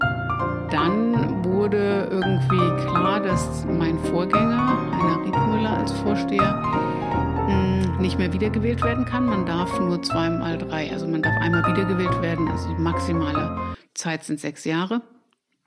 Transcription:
<<
  \new Staff \with { instrumentName = "Grand piano" } { \time 3/4 \key bes \major \tempo 4 = 159 <f'' f'''>8. d'''16 <c'' c'''>8. bes''16 d'''16 <c'' c'''>8. | <bes' bes''>2~ <bes' bes''>8 r8 | <g'' g'''>8. ees'''16 <d'' d'''>8. c'''16 ees'''16 <d'' d'''>8. | <c'' c'''>2~ <c'' c'''>8 r8 |
\key bes \minor <ees'' ees'''>8. des'''16 <c'' c'''>8. bes''16 des'''16 <c'' c'''>8. | <bes' bes''>2~ <bes' bes''>8 r8 | <ees'' ees'''>8. c'''16 <bes' bes''>8. aes''16 \tuplet 3/2 { <bes' bes''>4 <a' a''>8 } | <bes' bes''>2 r4 |
\tuplet 3/2 { <ees'' ees'''>4 <des'' des'''>8 <c'' c'''>4 <bes' bes''>8 } <des'' des'''>4 | <e'' e'''>2~ <e'' e'''>8 r8 | <a'' a'''>8. f'''16 <ees'' ees'''>4 <des'' des'''>8. c'''16 | <bes' bes''>4 <c'' c'''>8 <des'' des'''>8 <ees'' ees'''>8 <c'' c'''>8 | }
  \new Staff \with { instrumentName = "Grand piano" } { \clef bass \time 3/4 \key bes \major <bes,,, bes,,>4 <f d' f'>4 <f d' f'>4 | <d,, d,>4 <f bes f'>4 <f bes f'>4 | <c,, c,>4 <g c' ees'>4 <g c' ees'>4 | <ees,, ees,>4 <g c' ees'>4 <g c' ees'>4 |
\key bes \minor <ees,, ees,>4 <ges c' ees'>4 <ges c' ees'>4 | <des,, des,>4 <f des' f'>4 <f des' f'>4 | <ees,, ees,>4 <ges c' ees'>4 <e,, e, g bes cis'>4 | <f,, f,>4 <f bes des'>4 <f,, f, f a c'>4 |
bes,,4 <f bes des'>4 <f bes des'>4 | bes,,4 <g c'>4 <g c'>4 | a,,4 <f c' ees'>4 <bes,, f des' f'>4 | f,4 <f des' f'>4 <f, a c' f'>4 | }
>>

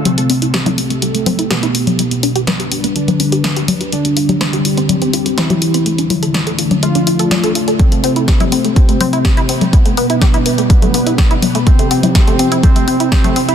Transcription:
<<
  \new Staff \with { instrumentName = "Analog synth pad" } { \time 4/4 \key a \minor \tempo 4 = 124 <a g' a'>1 | <g d' b'>1 | <g c' g'>1 | <d a d'>1 |
<g' c''>1 | <g d' b'>1 | <f c' g'>1 | }
  \new Staff \with { instrumentName = "Synth arpeggio sound" } { \time 4/4 \key a \minor g16 a16 c'16 e'16 g'16 e'16 c'16 a16 g16 a16 c'16 e'16 g'16 e'16 c'16 a16 | g16 b16 d'16 g'16 b'16 g'16 d'16 b16 g16 b16 d'16 g'16 b'16 g'16 d'16 g'16 | g16 c'16 f'16 g'16 c''16 g'16 f'16 c'16 g16 c'16 f'16 g'16 c''16 g'16 f'16 c'16 | a16 d'16 f'16 a'16 d''16 a'16 f'16 d'16 a16 d'16 f'16 a'16 d''16 a'16 f'16 a'16 |
g16 a16 c'16 e'16 g'16 e'16 c'16 a16 g16 a16 c'16 e'16 g'16 e'16 c'16 a16 | g16 a16 b16 e'16 g'16 e'16 b16 a16 g16 a16 b16 e'16 g'16 e'16 b16 a16 | g16 a16 c'16 e'16 g16 a16 c'16 e'16 g16 a16 c'16 e'16 g16 a16 c'16 e'16 | }
  \new Staff \with { instrumentName = "Analog polysynth" } { \clef bass \time 4/4 \key a \minor <c c'>2. <b, b>4~ | <b, b>2 <d d'>2 | <d d'>2. <e e'>4~ | <e e'>2 <f f'>2 |
<c c'>2 <c c'>2 | <b, b>2 <b, b>2 | <c c'>4 <c c'>4 <c c'>4 <c c'>4 | }
  \new DrumStaff \with { instrumentName = "Drums" } \drummode { \time 4/4 <cgl hh>16 hh16 hho16 hh16 <hh sn>16 <cgl hh>16 hho16 hh16 hh16 hh16 <cgl hho>16 hh16 <hh sn>16 hh16 hho16 <cgl hh>16 | hh16 hh16 hho16 hh16 <cgl hh sn>16 hh16 hho16 hh16 hh16 <cgl hh>16 hho16 hh16 <hh sn>16 hh16 <cgl hho>16 hh16 | hh16 hh16 hho16 <cgl hh>16 <hh sn>16 hh16 hho16 hh16 <cgl hh>16 hh16 hho16 hh16 <hh sn>16 <cgl hh>16 hho16 hh16 | hh16 hh16 <cgl hho>16 hh16 <hh sn>16 hh16 hho16 <cgl hh>16 hh16 hh16 hho16 hh16 <cgl hh sn>16 hh16 hho16 hh16 |
<cgl hh bd>16 hh16 hho16 hh16 <hh bd sn>16 <cgl hh>16 hho16 hh16 <hh bd>16 hh16 <cgl hho>16 hh16 <hh bd sn>16 hh16 hho16 <cgl hh>16 | <hh bd>16 hh16 hho16 hh16 <cgl hh bd sn>16 hh16 hho16 hh16 <hh bd>16 <cgl hh>16 hho16 hh16 <hh bd sn>16 hh16 <cgl hho>16 hh16 | <hh bd>16 hh16 hho16 <cgl hh>16 <hh bd sn>16 hh16 hho16 hh16 <cgl hh bd>16 hh16 hho16 hh16 <hh bd sn>16 <cgl hh>16 hho16 hh16 | }
>>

